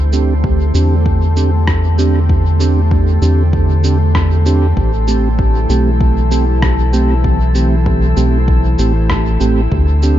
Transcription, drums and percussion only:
0.13 cabasa
0.44 kick
0.75 cabasa
1.06 kick
1.37 cabasa
1.67 kick, cross-stick
1.99 cabasa
2.29 kick
2.60 cabasa
2.91 kick
3.22 cabasa
3.53 kick
3.84 cabasa
4.15 kick, cross-stick
4.46 cabasa
4.77 kick
5.08 cabasa
5.39 kick
5.70 cabasa
6.01 kick
6.32 cabasa
6.62 kick, cross-stick
6.93 cabasa
7.24 kick
7.55 cabasa
7.86 kick
8.17 cabasa
8.48 kick
8.79 cabasa
9.10 kick, cross-stick
9.41 cabasa
9.72 kick
10.03 cabasa

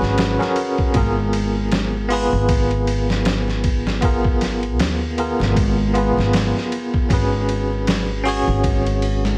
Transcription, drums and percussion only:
0.02 snare
0.18 snare, ride
0.41 snare
0.56 ride
0.78 kick
0.94 kick, ride
1.33 ride
1.71 snare, ride
2.10 open hi-hat
2.49 kick, ride
2.71 ride
2.87 ride
3.10 snare
3.25 snare, ride
3.48 snare
3.64 kick, ride
3.87 snare
4.02 kick, ride
4.25 kick
4.41 snare, ride
4.63 ride
4.80 snare, ride
5.18 ride
5.41 snare
5.56 kick, ride
5.95 ride
6.19 snare
6.33 snare, ride
6.57 snare
6.72 ride
6.94 kick
7.10 kick, ride
7.49 ride
7.87 snare, ride
8.26 open hi-hat
8.64 kick, ride
8.86 ride
9.02 ride
9.25 snare

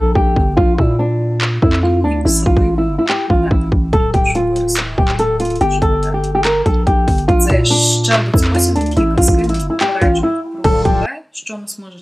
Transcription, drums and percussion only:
0.15 kick
0.36 kick
0.57 kick
0.78 kick
1.41 clap
1.62 kick
1.73 clap
2.46 kick
2.57 kick
3.09 clap
3.30 kick
3.51 kick
3.72 kick
3.93 kick, closed hi-hat
4.14 kick, closed hi-hat
4.35 closed hi-hat
4.56 closed hi-hat
4.77 clap, closed hi-hat
4.98 kick
5.08 clap
5.19 closed hi-hat
5.40 closed hi-hat
5.45 closed hi-hat
5.50 closed hi-hat
5.56 closed hi-hat
5.61 closed hi-hat
5.82 kick, closed hi-hat
6.03 closed hi-hat
6.24 closed hi-hat
6.45 clap, closed hi-hat
6.66 kick, closed hi-hat
6.87 kick, closed hi-hat
7.08 kick, closed hi-hat, open hi-hat
7.18 closed hi-hat
7.29 kick, closed hi-hat
7.50 kick, closed hi-hat
7.71 closed hi-hat
7.92 closed hi-hat
8.13 clap, closed hi-hat
8.34 kick
8.44 clap
8.55 closed hi-hat
8.76 closed hi-hat
8.81 closed hi-hat
8.86 closed hi-hat
8.91 closed hi-hat
8.97 closed hi-hat
9.17 kick, closed hi-hat
9.28 kick
9.38 closed hi-hat
9.44 closed hi-hat
9.49 closed hi-hat
9.54 closed hi-hat
9.59 closed hi-hat
9.80 clap, closed hi-hat
10.01 kick, closed hi-hat
10.64 kick, closed hi-hat, crash
10.85 kick, closed hi-hat

